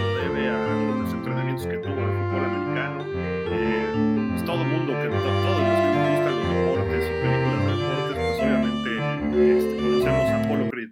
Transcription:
Already playing: cello G2, viola A#4, violin D5
0.19 cello F2, vibraphone F4, viola A4, violin C5
0.31 cello D2
0.66 cello A2, vibraphone D4
0.88 vibraphone C4, viola G4
1.01 cello F2
1.13 vibraphone E4
1.24 cello C3
1.37 vibraphone F4
1.60 cello F2, vibraphone A4
1.82 cello G2, viola F4, vibraphone G4
1.94 cello G2
2.30 cello G3, vibraphone E4
2.53 vibraphone D4
2.65 cello D3
2.77 vibraphone F4
3.00 vibraphone G4, viola G4
3.12 cello F2
3.23 vibraphone A#4
3.46 cello F2, vibraphone F4, viola A4
3.59 cello D2
3.94 cello A2, vibraphone D4
4.17 vibraphone C4, viola G4
4.29 cello F2
4.41 vibraphone E4
4.52 cello C3
4.64 vibraphone F4
4.87 cello D3, vibraphone A4
5.10 cello G2, viola F4, vibraphone G4
5.14 violin D5
5.22 cello G2
5.57 cello G3, vibraphone E4, violin E5
5.82 vibraphone D4
5.92 cello D3, violin F5
6.05 vibraphone F4, violin E5
6.28 vibraphone G4, violin D5
6.40 cello F2
6.51 vibraphone A#4, violin C5
6.74 cello G2, viola G4, vibraphone G4, violin A#4
6.86 cello E2
7.21 cello C3, vibraphone E4
7.45 vibraphone D4, violin C5
7.55 cello G2
7.68 vibraphone F4, violin D5
7.79 cello D3
7.91 vibraphone G4
8.14 cello E2, vibraphone A#4, violin F5
8.38 cello D2, ambient pad D3 C4 F#4, vibraphone C4, violin E5
8.62 violin D5
8.86 vibraphone E4
8.97 cello D3
9.09 vibraphone D4
9.20 cello D2
9.32 cello D2, vibraphone F#4, violin C5
9.55 vibraphone A4
9.78 cello D2, vibraphone F#4, violin D5
10.02 cello C2, ambient pad C3 E3 A#4, vibraphone C4, violin E5
10.25 cello A2
10.50 vibraphone E4

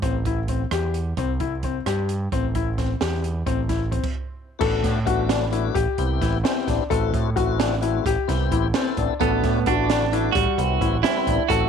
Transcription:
0.02 picked electric bass A1, grand piano C4, kick, closed hi-hat
0.25 grand piano E4, kick, closed hi-hat
0.48 grand piano C4, kick, closed hi-hat
0.71 picked electric bass E2, grand piano G4, cross-stick, closed hi-hat
0.94 closed hi-hat
1.17 picked electric bass C2, grand piano C4, kick, closed hi-hat
1.40 grand piano E4, kick, closed hi-hat
1.63 grand piano C4, kick, closed hi-hat
1.86 picked electric bass G2, grand piano G4, cross-stick, closed hi-hat
2.09 closed hi-hat
2.32 picked electric bass A1, grand piano C4, kick, closed hi-hat
2.55 grand piano E4, kick, closed hi-hat
2.78 grand piano C4, kick, snare, closed hi-hat
3.01 picked electric bass E2, grand piano G4, snare, closed hi-hat
3.24 closed hi-hat
3.46 picked electric bass A1, grand piano C4, kick, closed hi-hat
3.69 grand piano E4, kick, snare, closed hi-hat
3.91 grand piano C4, kick, closed hi-hat
4.03 kick, crash
4.59 picked electric bass A1, tonewheel organ A3 B3 D4 F#4, grand piano A4, kick, crash
4.84 picked electric bass A2, kick, snare, closed hi-hat
5.05 picked electric bass A1, tonewheel organ A3 B3 D4 F#4, grand piano F#4, kick, closed hi-hat
5.29 grand piano D4, snare, closed hi-hat
5.51 tonewheel organ A3 B3 D4 F#4, grand piano E4, closed hi-hat
5.75 picked electric bass A1, grand piano G4, kick, closed hi-hat
5.98 picked electric bass C2, tonewheel organ B3 C4 E4 G4, kick, closed hi-hat
6.21 picked electric bass A1, grand piano E4, kick, snare, closed hi-hat
6.43 tonewheel organ B3 C4 E4 G4, grand piano C4, snare, closed hi-hat
6.68 picked electric bass A1, grand piano D4, kick, snare, closed hi-hat
6.90 picked electric bass A1, tonewheel organ A3 C4 E4 F#4, grand piano A4, kick, closed hi-hat
7.14 picked electric bass A2, kick, closed hi-hat
7.36 picked electric bass A1, tonewheel organ A3 C4 E4 F#4, grand piano F#4, kick, closed hi-hat
7.59 grand piano D4, snare, closed hi-hat
7.81 tonewheel organ A3 C4 E4 F#4, grand piano E4, closed hi-hat
8.06 picked electric bass A1, grand piano G4, kick, closed hi-hat
8.28 picked electric bass C2, tonewheel organ B3 C4 E4 G4, kick, snare, closed hi-hat
8.52 picked electric bass A1, grand piano E4, kick, closed hi-hat
8.74 tonewheel organ B3 C4 E4 A4, grand piano C4, snare, closed hi-hat
8.97 picked electric bass A1, grand piano D4, kick, closed hi-hat
9.19 picked electric bass A1, tonewheel organ A3 B3 D4 F#4, clean electric guitar B3, grand piano A4, kick, closed hi-hat
9.44 picked electric bass A2, kick, snare, closed hi-hat
9.66 picked electric bass A1, tonewheel organ A3 B3 D4 F#4, clean electric guitar D4, grand piano F#4, kick, closed hi-hat
9.90 grand piano D4, snare, closed hi-hat
10.12 tonewheel organ A3 B3 D4 F#4, grand piano E4, closed hi-hat
10.32 picked electric bass A1, grand piano G3, clean electric guitar F#4, kick, closed hi-hat
10.58 picked electric bass C2, tonewheel organ G3 B3 C4 E4, kick, closed hi-hat
10.81 picked electric bass A1, grand piano E4, kick, closed hi-hat
11.03 tonewheel organ G3 B3 C4 E4, grand piano C4, clean electric guitar E4, snare, closed hi-hat
11.27 picked electric bass A1, grand piano D4, kick, closed hi-hat
11.49 picked electric bass A1, tonewheel organ F#3 A3 C4 E4, clean electric guitar F#4, grand piano A4, kick, closed hi-hat

